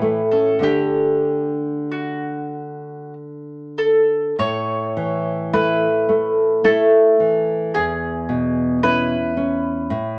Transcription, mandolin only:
0, 0, Header, 1, 2, 480
1, 0, Start_track
1, 0, Key_signature, 2, "major"
1, 0, Tempo, 1276596
1, 242, Time_signature, 3, 2, 24, 8
1, 727, Tempo, 1234568
1, 1686, Key_signature, 3, "major"
1, 1687, Tempo, 1125704
1, 2647, Tempo, 1086957
1, 4204, End_track
2, 0, Start_track
2, 0, Title_t, "Mandolin"
2, 0, Program_c, 0, 25
2, 0, Note_on_c, 0, 71, 48
2, 103, Note_off_c, 0, 71, 0
2, 118, Note_on_c, 0, 69, 33
2, 231, Note_off_c, 0, 69, 0
2, 238, Note_on_c, 0, 67, 45
2, 709, Note_off_c, 0, 67, 0
2, 720, Note_on_c, 0, 66, 31
2, 1193, Note_off_c, 0, 66, 0
2, 1445, Note_on_c, 0, 69, 38
2, 1667, Note_off_c, 0, 69, 0
2, 1683, Note_on_c, 0, 73, 52
2, 2151, Note_off_c, 0, 73, 0
2, 2170, Note_on_c, 0, 71, 53
2, 2629, Note_off_c, 0, 71, 0
2, 2642, Note_on_c, 0, 69, 49
2, 3112, Note_off_c, 0, 69, 0
2, 3128, Note_on_c, 0, 68, 50
2, 3586, Note_off_c, 0, 68, 0
2, 3609, Note_on_c, 0, 71, 57
2, 4204, Note_off_c, 0, 71, 0
2, 4204, End_track
0, 0, End_of_file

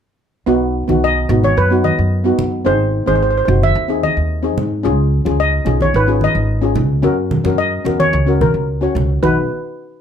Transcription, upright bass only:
0, 0, Header, 1, 2, 480
1, 0, Start_track
1, 0, Key_signature, 5, "major"
1, 0, Tempo, 547445
1, 412, Time_signature, 4, 2, 24, 8
1, 8773, End_track
2, 0, Start_track
2, 0, Title_t, "Upright bass"
2, 0, Program_c, 0, 32
2, 412, Note_on_c, 0, 35, 72
2, 723, Note_off_c, 0, 35, 0
2, 778, Note_on_c, 0, 35, 70
2, 1082, Note_off_c, 0, 35, 0
2, 1132, Note_on_c, 0, 32, 91
2, 1337, Note_off_c, 0, 32, 0
2, 1379, Note_on_c, 0, 42, 83
2, 1686, Note_off_c, 0, 42, 0
2, 1742, Note_on_c, 0, 42, 78
2, 2043, Note_off_c, 0, 42, 0
2, 2094, Note_on_c, 0, 42, 73
2, 2334, Note_on_c, 0, 32, 79
2, 2348, Note_off_c, 0, 42, 0
2, 2643, Note_off_c, 0, 32, 0
2, 2697, Note_on_c, 0, 32, 73
2, 3000, Note_off_c, 0, 32, 0
2, 3053, Note_on_c, 0, 30, 94
2, 3256, Note_off_c, 0, 30, 0
2, 3291, Note_on_c, 0, 39, 91
2, 3601, Note_off_c, 0, 39, 0
2, 3654, Note_on_c, 0, 39, 77
2, 4013, Note_off_c, 0, 39, 0
2, 4013, Note_on_c, 0, 44, 80
2, 4254, Note_on_c, 0, 37, 81
2, 4268, Note_off_c, 0, 44, 0
2, 4563, Note_off_c, 0, 37, 0
2, 4615, Note_on_c, 0, 37, 73
2, 4918, Note_off_c, 0, 37, 0
2, 4965, Note_on_c, 0, 35, 86
2, 5172, Note_off_c, 0, 35, 0
2, 5210, Note_on_c, 0, 32, 87
2, 5520, Note_off_c, 0, 32, 0
2, 5567, Note_on_c, 0, 32, 82
2, 5928, Note_on_c, 0, 37, 81
2, 5941, Note_off_c, 0, 32, 0
2, 6164, Note_on_c, 0, 42, 81
2, 6177, Note_off_c, 0, 37, 0
2, 6477, Note_off_c, 0, 42, 0
2, 6529, Note_on_c, 0, 42, 75
2, 6836, Note_off_c, 0, 42, 0
2, 6883, Note_on_c, 0, 40, 85
2, 7091, Note_off_c, 0, 40, 0
2, 7128, Note_on_c, 0, 37, 93
2, 7440, Note_off_c, 0, 37, 0
2, 7488, Note_on_c, 0, 37, 73
2, 7796, Note_off_c, 0, 37, 0
2, 7847, Note_on_c, 0, 37, 79
2, 8055, Note_off_c, 0, 37, 0
2, 8089, Note_on_c, 0, 35, 79
2, 8314, Note_off_c, 0, 35, 0
2, 8773, End_track
0, 0, End_of_file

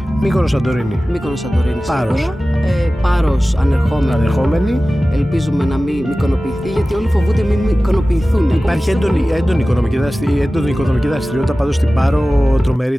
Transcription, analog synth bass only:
0, 0, Header, 1, 2, 480
1, 0, Start_track
1, 0, Tempo, 582524
1, 1255, Time_signature, 4, 2, 24, 8
1, 10513, End_track
2, 0, Start_track
2, 0, Title_t, "Analog synth bass"
2, 0, Program_c, 0, 38
2, 54, Note_on_c, 0, 38, 91
2, 493, Note_off_c, 0, 38, 0
2, 1253, Note_on_c, 0, 38, 105
2, 1353, Note_off_c, 0, 38, 0
2, 1733, Note_on_c, 0, 36, 80
2, 1833, Note_off_c, 0, 36, 0
2, 1973, Note_on_c, 0, 38, 98
2, 2412, Note_off_c, 0, 38, 0
2, 2451, Note_on_c, 0, 33, 100
2, 2891, Note_off_c, 0, 33, 0
2, 2930, Note_on_c, 0, 38, 86
2, 3611, Note_off_c, 0, 38, 0
2, 3656, Note_on_c, 0, 36, 76
2, 3754, Note_off_c, 0, 36, 0
2, 3896, Note_on_c, 0, 38, 95
2, 4334, Note_off_c, 0, 38, 0
2, 5096, Note_on_c, 0, 38, 104
2, 5194, Note_off_c, 0, 38, 0
2, 5574, Note_on_c, 0, 36, 78
2, 5673, Note_off_c, 0, 36, 0
2, 5813, Note_on_c, 0, 38, 97
2, 6253, Note_off_c, 0, 38, 0
2, 6293, Note_on_c, 0, 33, 100
2, 6732, Note_off_c, 0, 33, 0
2, 6774, Note_on_c, 0, 38, 87
2, 7453, Note_off_c, 0, 38, 0
2, 7496, Note_on_c, 0, 36, 82
2, 7594, Note_off_c, 0, 36, 0
2, 7732, Note_on_c, 0, 38, 98
2, 8172, Note_off_c, 0, 38, 0
2, 8456, Note_on_c, 0, 41, 93
2, 8643, Note_off_c, 0, 41, 0
2, 8691, Note_on_c, 0, 38, 96
2, 8823, Note_on_c, 0, 33, 89
2, 8836, Note_off_c, 0, 38, 0
2, 8909, Note_off_c, 0, 33, 0
2, 8936, Note_on_c, 0, 38, 102
2, 9034, Note_off_c, 0, 38, 0
2, 9414, Note_on_c, 0, 36, 83
2, 9513, Note_off_c, 0, 36, 0
2, 9651, Note_on_c, 0, 38, 97
2, 10091, Note_off_c, 0, 38, 0
2, 10132, Note_on_c, 0, 33, 102
2, 10513, Note_off_c, 0, 33, 0
2, 10513, End_track
0, 0, End_of_file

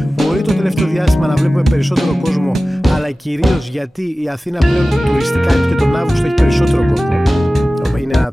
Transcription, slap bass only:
0, 0, Header, 1, 3, 480
1, 0, Start_track
1, 0, Tempo, 589565
1, 870, Time_signature, 6, 3, 24, 8
1, 6714, End_track
2, 0, Start_track
2, 0, Title_t, "Slap bass"
2, 0, Program_c, 0, 36
2, 0, Note_on_c, 0, 49, 85
2, 119, Note_off_c, 0, 49, 0
2, 409, Note_on_c, 0, 54, 85
2, 623, Note_off_c, 0, 54, 0
2, 628, Note_on_c, 0, 51, 87
2, 1076, Note_off_c, 0, 51, 0
2, 1112, Note_on_c, 0, 49, 94
2, 1558, Note_off_c, 0, 49, 0
2, 1594, Note_on_c, 0, 53, 89
2, 1825, Note_off_c, 0, 53, 0
2, 1849, Note_on_c, 0, 54, 79
2, 2286, Note_off_c, 0, 54, 0
2, 2315, Note_on_c, 0, 30, 98
2, 2402, Note_off_c, 0, 30, 0
2, 2800, Note_on_c, 0, 30, 104
2, 2884, Note_off_c, 0, 30, 0
2, 3757, Note_on_c, 0, 37, 91
2, 4044, Note_off_c, 0, 37, 0
2, 4112, Note_on_c, 0, 37, 84
2, 4207, Note_off_c, 0, 37, 0
2, 4354, Note_on_c, 0, 41, 71
2, 4643, Note_off_c, 0, 41, 0
2, 4708, Note_on_c, 0, 37, 73
2, 4805, Note_off_c, 0, 37, 0
2, 4954, Note_on_c, 0, 32, 82
2, 5049, Note_off_c, 0, 32, 0
2, 5197, Note_on_c, 0, 37, 91
2, 5485, Note_off_c, 0, 37, 0
2, 5551, Note_on_c, 0, 37, 78
2, 5647, Note_off_c, 0, 37, 0
2, 5790, Note_on_c, 0, 41, 79
2, 6080, Note_off_c, 0, 41, 0
2, 6144, Note_on_c, 0, 37, 79
2, 6242, Note_off_c, 0, 37, 0
2, 6389, Note_on_c, 0, 34, 84
2, 6486, Note_off_c, 0, 34, 0
2, 6633, Note_on_c, 0, 32, 93
2, 6714, Note_off_c, 0, 32, 0
2, 6714, End_track
3, 0, Start_track
3, 0, Title_t, "Muted slap bass strokes"
3, 4231, Note_on_c, 9, 29, 35
3, 4312, Note_off_c, 9, 29, 0
3, 6714, End_track
0, 0, End_of_file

